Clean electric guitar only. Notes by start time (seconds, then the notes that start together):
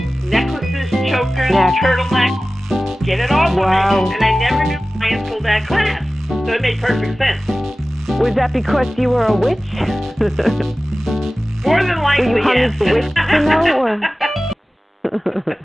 0.63 B4
0.93 C5
1.08 E5
1.36 G5
1.52 A5
1.83 B5
2.13 C6
3.90 B5
4.21 A5
4.35 G5
4.49 A5
4.64 G5
14.21 D5
14.36 E5
14.50 D5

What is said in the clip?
necklaces, chokers, Neck. turtlenecks. Get it off Wow. And I never knew why until that class. So it made perfect sense. Was that because you were a witch? More than likely, were you hung yes. as a witch to know, or-